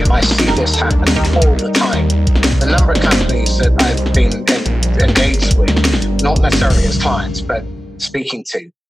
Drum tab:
CC |----------------|----------------|----------------|----------------|
HH |x-x-x-x-x-x-x-o-|x-x-x-x-x-x-x-o-|x-x-x-x-x-x-x-o-|x-x-x-x-x-x-x-o-|
SD |--oooo------o-oo|----oo-----oo--o|--oooo------o--o|----oo-----oo--o|
BD |o---------o--o--|o---------o--o--|o---------o-----|o---------o--o--|

CC |--------------x-|----------------|
HH |x-x-x-x-x-x-x---|----------------|
SD |--oooo------o---|----------------|
BD |o---------o--oo-|----------------|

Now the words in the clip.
And I see this happen all the time. The number of companies that I've been in, engaged with, not necessarily as clients, but speaking to,